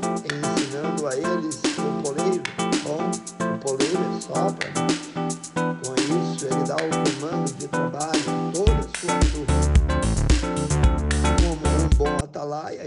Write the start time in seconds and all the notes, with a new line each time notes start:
0.02 F3 A3 E4 G4, shaker
0.17 shaker
0.30 finger snap
0.43 F3 A3 E4 G4, shaker
0.57 snare, shaker
0.71 shaker
0.84 F3 A3 E4 G4
0.98 shaker
1.11 shaker
1.24 F3 A3 E4 C5, shaker
1.51 shaker
1.64 snare, shaker
1.77 F3 A3 E4 G4, shaker
2.05 shaker
2.18 F3 A3 E4 G4, shaker
2.32 shaker
2.45 finger snap
2.58 F3 A3 E4 G4, shaker
2.72 snare, shaker
2.86 shaker
2.99 F3 A3 E4 G4
3.13 shaker
3.27 shaker
3.40 F3 A3 E4 C5, shaker
3.67 shaker
3.80 snare, shaker
3.94 F3 A3 E4 G4, shaker
4.21 shaker
4.35 E3 B3 D4 G4, shaker
4.48 shaker
4.61 finger snap
4.75 E3 B3 D4 G4, shaker
4.89 snare, shaker
5.03 shaker
5.16 E3 B3 D4 G4
5.30 shaker
5.44 shaker
5.56 E3 B3 D4 B4, shaker
5.84 shaker
5.97 snare, shaker
6.10 E3 B3 D4 G4, shaker
6.38 shaker
6.51 E3 B3 D4 G4, shaker
6.65 shaker
6.78 finger snap
6.91 E3 B3 D4 G4, shaker
7.06 snare, shaker
7.20 shaker
7.32 E3 B3 D4 G4
7.47 shaker
7.60 shaker
7.73 E3 B3 D4 B4, shaker
8.00 shaker
8.14 snare, shaker
8.27 E3 B3 D4 G4, shaker
8.55 shaker
8.67 D2 F3 C4 D4 A4, kick, closed hi-hat, shaker
8.82 shaker
8.95 finger snap, open hi-hat
9.08 F3 C4 D4 A4, shaker
9.21 kick, snare, closed hi-hat, shaker
9.35 closed hi-hat, shaker
9.48 D2 F3 C4 D4 A4, open hi-hat
9.62 closed hi-hat, shaker
9.75 kick, closed hi-hat, shaker
9.89 F3 C4 D4 C5, shaker
10.02 A1, open hi-hat
10.16 D1, shaker
10.30 kick, snare, closed hi-hat, shaker
10.43 F3 C4 D4 A4, shaker
10.57 D2, open hi-hat
10.70 D2, closed hi-hat, shaker
10.83 F3 C4 D4 A4, kick, closed hi-hat, shaker
10.98 shaker
11.11 finger snap, open hi-hat
11.24 F3 C4 D4 A4, shaker
11.38 kick, snare, closed hi-hat, shaker
11.52 closed hi-hat, shaker
11.64 D2 F3 C4 D4 A4, open hi-hat
11.79 closed hi-hat, shaker
11.92 kick, closed hi-hat, shaker
12.05 F3 C4 D4 C5, shaker